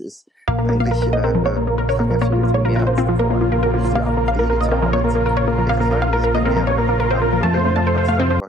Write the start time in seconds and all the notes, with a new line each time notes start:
0.48 A#1 C#3 F3 A#3 F4 F5
0.58 A#3 A#4
0.69 A#3 A#4
0.80 A#3 F5
0.91 A#4
1.02 A#4
1.13 A#3 D#5
1.24 C4 A#4
1.35 F3 A#4
1.45 A#3 C#5
1.56 A#3 A#4
1.67 A#3 A#4
1.78 A#4
1.89 A#4 C#5
2.00 A#3 A#4
2.11 F3 A#4
2.21 A#3 C#5
2.32 A#3 F4
2.43 A#3 F4
2.54 A#3 C#5
2.65 F4 A#4
2.76 F4 A#4
2.87 A#3 C5
2.98 C4 F4
3.08 F3 F4
3.19 A#3 A#4
3.30 A#3 F4
3.41 A#3 F4
3.52 F4 A#4
3.63 A#4
3.74 A#3 F4
3.84 F3 F4
3.95 A#3 F5
4.06 A#3 A#4
4.17 A#3 A#4
4.28 A#3 F5
4.39 A#4
4.50 A#4
4.61 A#3 D#5
4.71 C4 A#4
4.82 F3 A#4
4.93 A#3 C#5
5.04 A#3 A#4
5.15 A#3 A#4
5.26 A#4
5.37 A#4 C#5
5.48 A#3 A#4
5.58 F3 A#4
5.69 A#3 F5
5.80 A#3 A#4
5.91 A#3 A#4
6.02 A#3 F5
6.13 A#4
6.24 A#4
6.34 A#3 D#5
6.45 C4 A#4
6.56 F3 A#4
6.67 A#3 C#5
6.78 A#3 A#4
6.89 A#3 A#4
7.00 A#4
7.10 A#4 C5
7.21 A#3 A#4
7.32 F3 A#4
7.43 F2 C3 A3 A5
7.54 A3 C5
7.65 A3 C5
7.76 A3 A5
7.87 A4 C5
7.98 A4 C5
8.08 A3 F5
8.19 C4 C5
8.30 F3 C5